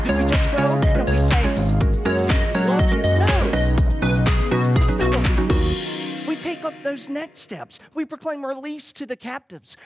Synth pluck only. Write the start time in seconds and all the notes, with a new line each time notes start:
0.09 G#3 C#4 F4 C#5
0.58 G#3 C#4 F4 C#5
0.95 G#3 C#4 F4 B4
1.44 G#3 C#4 F4 C#5
1.81 G#3 C#4 F#4 A#4
2.05 G#3 C#4 F#4 A#4
2.54 G#3 C#4 F#4 A#4
2.91 G#3 C#4 F#4 A#4
3.41 G#3 C#4 F#4 A#4
3.53 F#3 C#4 D#4 B4
4.02 F#3 C#4 D#4 B4
4.51 F#3 C#4 D#4 B4
4.88 F#3 C#4 D#4 B4
5.37 F#3 C#4 D#4 F#4
5.50 F#3 D#4 F4 A#4